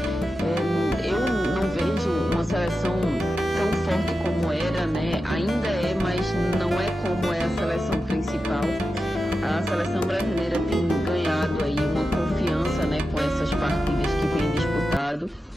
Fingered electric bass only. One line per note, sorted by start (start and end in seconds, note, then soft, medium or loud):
0.00 0.33 C2 medium
0.39 0.88 G2 medium
0.91 1.74 B1 medium
1.79 2.28 E2 medium
2.32 3.14 A1 medium
3.20 3.69 E2 medium
3.72 4.54 E2 medium
4.60 5.09 A1 medium
5.12 5.94 D2 medium
6.00 6.49 A1 medium
6.52 7.34 G1 medium
7.40 7.89 D2 medium
7.92 8.74 C2 medium
8.80 9.29 G2 medium
9.32 10.14 G2 loud
10.19 10.68 C2 medium
10.72 11.54 F2 medium
11.60 12.08 C2 medium
12.12 12.94 D#2 medium
13.00 13.48 D#2 medium
13.52 14.34 D2 medium
14.39 14.89 A1 loud
14.92 14.97 G1 medium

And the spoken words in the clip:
É, eu não vejo uma seleção tão forte como era, né? Ainda é, mas não é como é a seleção principal. A seleção brasileira tem ganhado aí uma confiança, né, com essas partidas que vem disputado.